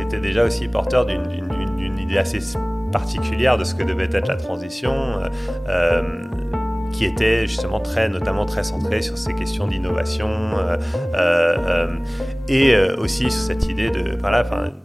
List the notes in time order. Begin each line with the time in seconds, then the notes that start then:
Already playing: A#1 A3 A4
0.45 A#1 A#3 A#4
0.87 C4 C5
1.08 D4 D5
1.19 F2
1.50 A1 A3 A4
2.02 E2
2.13 A#3 A#4
2.29 A1
2.55 A1 A3 A4
2.86 A2
2.97 A1
3.18 D2 A3 A4
3.60 F2
3.81 D2 A#3 A#4
4.23 D3 C4 C5
4.33 D2
4.44 D4 D5
4.85 G1 A#3 A#4
5.49 C4 C5
5.90 G1 A#3 A#4
6.32 G1
6.53 A#1 A3 A4
7.16 A#1 A#3 A#4
7.58 C4 C5
7.79 D4 D5
7.90 F2
8.21 A1 A3 A4
8.74 E2
8.84 A#3 A#4
9.00 A1
9.26 A1 A3 A4
9.58 A2
9.68 A1
9.89 D2 A3 A4
10.31 F2
10.52 D2 A#3 A#4
10.94 D3 C4 C5
11.04 D2
11.15 D4 D5
11.57 G1 A#3 A#4
12.20 C4 C5
12.62 G1 A#3 A#4
13.04 G1
13.25 A#1 A3 A4
13.87 A#1 A#3 A#4
14.30 C4 C5
14.51 D4 D5
14.61 F2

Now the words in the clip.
était déjà aussi porteur d'une, idée assez particulière de ce que devait être la transition. qui était justement très, notamment très centrée sur ces questions d'innovation, euh, aussi sur cette idée de, voilà,